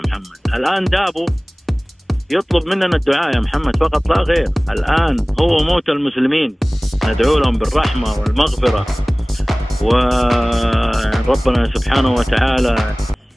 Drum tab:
CC |----------------|----------------|----------------|----------------|
HH |xxxxxxxxxxxxxxxx|xxxxxxxxxxxxxxxx|xxxxxxxxxxxxxxxx|xxxxxxxx--------|
CP |----------------|----------------|----------------|----------------|
BD |o---o---o---o---|o---o---o---o---|o---o---o---o---|o---o-----------|

CC |x---------------|----------------|----------------|----------------|
HH |xxoxxxoxxxoxxxox|xxoxxxoxxxoxxxo-|xxoxxxoxxxoxxxox|xxoxxxoxxxoxxxox|
CP |----x-------x---|----x-x-----x---|----x-------x---|----x-x-----x---|
BD |o---o---o---o---|o---o---o---o---|o---o---o---o---|o---o---o---o---|